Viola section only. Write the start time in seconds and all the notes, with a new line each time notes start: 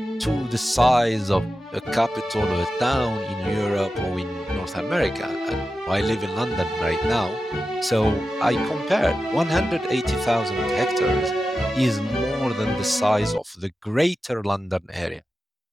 0.26 A4 C#5
0.79 A4 C#5
1.32 A4 C#5
1.86 A4 F#5
2.39 A4 F#5
2.93 A4 F#5
3.43 A4 F#5
3.96 A#4 G5
4.48 A#4 G5
5.00 A#4 G5
5.50 A#4 G5
6.01 A4 F#5
6.51 A4 F#5
7.01 A4 F#5
7.53 A4 F#5
8.03 B4 G5
8.55 B4 G5
9.05 B4 G5
9.55 B4 G5
10.04 A4 E5
10.57 A4 E5
11.07 A4 E5
11.59 A4 E5
12.13 G4 G5
12.66 G4 G5
13.20 A4 E5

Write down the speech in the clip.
to the size of a capital or a town in Europe or in North America. And I live in London right now. So I compared 180,000 hectares is more than the size of the greater London area.